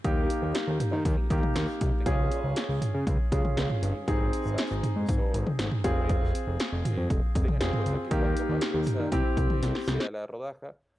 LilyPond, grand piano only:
\new Staff \with { instrumentName = "Grand piano" } { \time 4/4 \key f \minor \tempo 4 = 119 <bes ees' g'>2~ <bes ees' g'>8 <bes ees' g'>4. | <des' f' aes'>2~ <des' f' aes'>8 <des' f' aes'>4. | <c' ees' aes'>2.~ <c' ees' aes'>8 <c' f' aes'>8~ | <c' f' aes'>2. <c' f' aes'>4 |
<bes ees' g'>2 <c' e' g'>2 | }